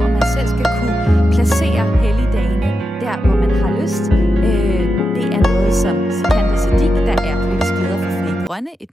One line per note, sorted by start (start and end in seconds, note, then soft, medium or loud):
0.00 1.03 A#1 loud
0.00 0.18 A#2 medium
0.00 1.08 F3 loud
0.00 0.44 G#3 medium
0.00 1.06 G#3 medium
0.00 1.08 A#3 medium
0.00 0.62 C#4 medium
0.00 1.08 C#4 medium
0.00 0.87 F4 medium
0.00 1.08 G#4 loud
0.00 0.21 D#5 medium
0.19 1.06 A#2 medium
0.19 0.64 F5 loud
0.44 1.49 G#3 medium
0.63 1.16 C#4 medium
0.63 1.51 F5 loud
0.88 1.16 F4 medium
1.05 1.77 D#2 loud
1.05 1.92 G#2 medium
1.05 1.78 F#3 medium
1.05 1.79 G#3 medium
1.05 1.79 C4 medium
1.05 1.79 D#4 medium
1.05 1.80 G#4 medium
1.50 2.03 F#3 medium
1.50 3.21 C#5 medium
1.75 1.93 G#2 loud
1.75 2.03 D#4 medium
1.93 2.64 G#1 loud
1.93 3.67 G#2 medium
2.19 2.80 F3 medium
2.36 3.05 B3 medium
2.62 2.80 G#2 loud
2.62 3.49 C#4 medium
2.80 3.24 F3 medium
3.06 4.10 B3 medium
3.23 3.66 G#1 loud
3.23 3.89 F3 medium
3.23 3.92 F3 medium
3.23 3.90 G#3 medium
3.23 3.90 B3 medium
3.23 3.90 C#4 medium
3.23 3.32 G4 medium
3.33 3.94 G#4 loud
3.50 4.36 C#4 medium
3.68 5.41 G#2 medium
3.93 4.53 F3 medium
4.10 4.94 G#1 loud
4.10 4.76 F3 medium
4.10 4.77 G#3 medium
4.10 4.78 B3 medium
4.10 4.77 B3 medium
4.10 4.77 C#4 medium
4.10 4.19 E4 medium
4.19 4.81 F4 medium
4.36 5.22 C#4 medium
4.54 4.97 F3 medium
4.79 5.51 B3 medium
4.97 5.31 F3 medium
4.97 5.66 F3 medium
4.97 5.31 G#3 medium
4.97 5.31 B3 medium
4.97 5.32 C#4 medium
4.97 5.32 G#4 medium
5.23 6.09 C#4 medium
5.40 5.83 F#1 loud
5.40 7.14 F#2 medium
5.40 6.36 F#3 loud
5.40 6.36 A#3 medium
5.40 6.36 C#4 medium
5.40 6.37 F4 medium
5.40 5.50 A4 medium
5.44 6.24 C#5 medium
5.49 6.40 A#4 loud
5.66 6.27 F3 medium
5.85 6.53 A#3 medium
6.10 6.96 C#4 medium
6.24 6.70 F3 medium
6.24 6.29 F5 medium
6.29 6.70 F#1 loud
6.29 7.17 D#5 loud
6.53 7.58 A#3 medium
6.71 7.61 F#1 loud
6.71 7.39 F3 medium
6.71 7.97 F#3 medium
6.71 7.98 A#3 medium
6.71 7.98 C#4 medium
6.71 7.98 F4 medium
6.71 7.99 A#4 medium
6.97 7.83 C#4 medium
7.15 8.46 F#2 medium
7.15 7.60 F5 loud
7.41 8.01 F3 medium
7.59 8.42 F#2 loud
7.59 8.27 A#3 medium
7.59 8.47 F5 loud
7.84 8.47 C#4 medium
8.02 8.47 F3 medium
8.27 8.47 A#3 medium